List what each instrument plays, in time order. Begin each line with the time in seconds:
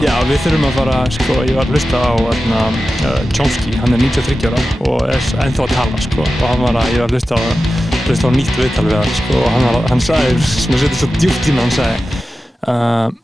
0.06 fingered electric bass E1, distorted electric guitar E2 B2, kick, snare, china
0.11 distorted electric guitar E3
0.21 kick
0.35 kick
0.49 fingered electric bass D1, distorted electric guitar D2 A2, kick
0.64 fingered electric bass D1, distorted electric guitar D2 A2, kick, china
0.78 fingered electric bass D1, distorted electric guitar D2 A2, kick
0.91 fingered electric bass D1, distorted electric guitar D2 A2, kick
1.06 kick
1.19 fingered electric bass E1, distorted electric guitar E2 B2, kick, snare, china
1.34 fingered electric bass D1, distorted electric guitar D2 A2, kick
1.47 fingered electric bass D1, distorted electric guitar D2 A2, kick
1.62 fingered electric bass D1, distorted electric guitar D2 A2, kick
1.75 fingered electric bass E1, distorted electric guitar E2 B2 E3, kick, china
1.90 kick
2.04 fingered electric bass D1, distorted electric guitar D2 A2, kick
2.18 fingered electric bass D1, distorted electric guitar D2 A2, kick
2.32 fingered electric bass E1, distorted electric guitar E2 B2 E3, kick, snare
2.46 high tom
2.60 mid tom
2.73 fingered electric bass D1, distorted electric guitar D2 A2, floor tom
2.88 fingered electric bass D1, distorted electric guitar D2 A2, kick, crash, china
3.02 fingered electric bass D1, distorted electric guitar D2 A2, kick
3.16 fingered electric bass D1, distorted electric guitar D2 A2, kick
3.31 kick
3.44 fingered electric bass E1, distorted electric guitar E2 B2, kick, snare, china
3.58 fingered electric bass D1, distorted electric guitar D2 A2, kick
3.72 fingered electric bass D1, distorted electric guitar D2 A2, kick
3.86 fingered electric bass D1, distorted electric guitar D2 A2, kick
3.99 fingered electric bass E1, distorted electric guitar E2 B2 E3, kick, china
4.15 kick
4.28 fingered electric bass D1, distorted electric guitar D2 A2, kick
4.43 fingered electric bass D1, distorted electric guitar D2 A2, kick
4.56 fingered electric bass D1, distorted electric guitar D2 A2, kick, snare, china
4.71 kick
4.85 kick
4.99 kick
5.11 fingered electric bass D1, distorted electric guitar D2 A2, kick, china
5.24 fingered electric bass D1, distorted electric guitar D2 A2, kick
5.40 fingered electric bass D1, distorted electric guitar D2 A2, kick
5.55 kick
5.67 fingered electric bass E1, distorted electric guitar E2 B2, kick, snare, china
5.83 fingered electric bass D1, distorted electric guitar D2 A2, kick
5.97 fingered electric bass D1, distorted electric guitar D2 A2, kick
6.11 fingered electric bass D1, distorted electric guitar D2 A2, kick
6.24 fingered electric bass E1, distorted electric guitar E2 B2 E3, kick, china
6.40 kick
6.52 fingered electric bass D1, distorted electric guitar D2 A2, kick
6.66 fingered electric bass D1, distorted electric guitar D2 A2, kick
6.79 fingered electric bass D1, distorted electric guitar D2 A2, kick, china
6.83 snare
6.95 kick
7.09 kick
7.23 kick
7.36 fingered electric bass A1, distorted electric guitar A2 E3, kick, crash, china
7.51 fingered electric bass A1, distorted electric guitar A2 E3, kick
7.64 fingered electric bass A1, distorted electric guitar A2 E3, kick
7.78 kick
7.92 fingered electric bass B1, distorted electric guitar B2 F#3, kick, snare, china
8.06 fingered electric bass A1, distorted electric guitar A2 E3, kick
8.19 fingered electric bass A1, distorted electric guitar A2 E3, kick
8.33 fingered electric bass A1, distorted electric guitar A2 E3, kick
8.47 fingered electric bass B1, distorted electric guitar B2 F#3 B3, kick, china
8.62 kick
8.75 fingered electric bass A1, distorted electric guitar A2 E3, kick
8.89 fingered electric bass A1, distorted electric guitar A2 E3, kick
9.02 fingered electric bass B1, distorted electric guitar B2 F#3 B3, kick
9.06 snare, china
9.19 kick
9.32 kick
9.43 fingered electric bass A1, distorted electric guitar A2 E3, kick
9.57 fingered electric bass A1, distorted electric guitar A2 E3, kick
9.61 distorted electric guitar A2 E3, china
9.71 fingered electric bass A1, distorted electric guitar A2 E3, kick
9.87 fingered electric bass A1, distorted electric guitar A2 E3, kick
10.02 kick
10.13 fingered electric bass B1, distorted electric guitar B2 F#3, kick
10.18 snare, china
10.28 fingered electric bass A1, distorted electric guitar A2 E3, kick
10.43 fingered electric bass A1, distorted electric guitar A2 E3, kick
10.58 fingered electric bass A1, distorted electric guitar A2 E3, kick
10.70 fingered electric bass B1, distorted electric guitar B2 F#3 B3, kick, china
10.86 kick
11.00 fingered electric bass A1, distorted electric guitar A2 E3, kick
11.13 fingered electric bass A1, distorted electric guitar A2 E3, kick
11.28 fingered electric bass B1, distorted electric guitar B2 F#3 B3, kick, snare, china
11.43 kick
11.59 snare
11.69 fingered electric bass A1, distorted electric guitar A2 E3, snare
11.83 fingered electric bass B0, distorted electric guitar B1 F#2, kick, open hi-hat
11.97 fingered electric bass B0, distorted electric guitar B1 F#2, kick
12.11 fingered electric bass B0, distorted electric guitar B1 F#2, kick